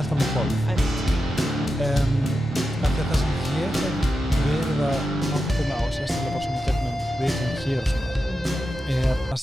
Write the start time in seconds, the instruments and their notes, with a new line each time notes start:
Already playing: picked electric bass D1, distorted electric guitar D2 A2
0.18 picked electric bass C2, distorted electric guitar C3 G3 C4, snare, ride
0.48 picked electric bass D1, distorted electric guitar D2 A2, ride
0.77 picked electric bass D1, distorted electric guitar D2 A2 D3, kick, crash
1.07 picked electric bass F1, distorted electric guitar F2 C3 F3, kick, ride
1.36 picked electric bass D1, distorted electric guitar D2 A2 D3, snare, ride
1.65 picked electric bass D1, distorted electric guitar D2 A2, ride
1.83 snare
1.96 picked electric bass D1, distorted electric guitar D2 A2, kick, ride
2.23 picked electric bass D1, distorted electric guitar D2 A2, ride
2.54 picked electric bass D1, distorted electric guitar D2 A2, snare, ride
2.83 picked electric bass F1, distorted electric guitar F2 C3 F3, kick, ride
3.13 picked electric bass F1, distorted electric guitar F2 C3 F3, kick, ride
3.45 ride
3.71 picked electric bass G1, distorted electric guitar G2 D3 G3, snare, ride
4.01 picked electric bass C2, distorted electric guitar C3 G3 C4, kick, ride
4.29 picked electric bass D1, distorted electric guitar D2 A2 D3, kick, ride
4.62 ride
4.88 picked electric bass G1, distorted electric guitar G2 D3 G3, snare
5.22 snare
5.35 snare
5.49 picked electric bass D1, lead electric guitar D5, kick, crash
5.79 kick
6.09 picked electric bass D1, lead electric guitar F5, snare, open hi-hat
6.39 picked electric bass D1
6.55 snare
6.68 picked electric bass D1, lead electric guitar F5, kick, open hi-hat
6.98 picked electric bass D1, snare
7.26 picked electric bass D1, lead electric guitar D5, snare, open hi-hat
7.57 picked electric bass D1, lead electric guitar C5
7.86 picked electric bass C2, kick, open hi-hat
8.15 picked electric bass C2, kick
8.44 picked electric bass C2, snare, open hi-hat
8.75 picked electric bass C2
8.90 snare
9.03 picked electric bass C2, kick, open hi-hat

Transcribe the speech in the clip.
held hann á kvolf um, að því að það sem ég hef verið að átta mig á, sérstaklega bara svona í gegnum viðtölinn hér og svona, mm er að